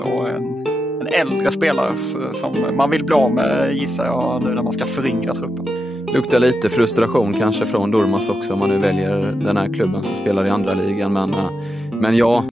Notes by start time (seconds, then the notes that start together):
0.04 C3 G4
0.66 D#3 A4
1.11 A#4
1.29 G3 G4
1.73 A#4
1.90 D#3 D#4
2.34 C5
2.53 F2 A3 D#4 A4
3.15 A3 D#4
3.79 F2
4.21 D#4
4.41 A3 D#4
4.84 C5
5.04 F2 A3 E4 C5
5.67 A#4
6.08 G#4
6.28 F2 A4
6.50 A#4
6.72 A4
6.90 F2 G4
7.32 G2 E4
7.54 A2 C4 D#4
7.97 E4
8.16 A#2 F4
8.59 C3 G4
8.80 D3 F#4
9.22 C4
9.41 E3
9.83 F#3
10.03 G2 G3 A#3 C4 F4
10.47 A#3
10.68 G#4
11.28 D3
11.33 A#4
11.92 A#2
12.33 C3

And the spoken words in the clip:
och en en äldre spelare som man vill bli av med gissar jag nu när man ska föryngra truppen. Luktar lite frustration kanske från Durmas också om man nu väljer den här klubben som spelar i andra ligan. Men, eh, men ja,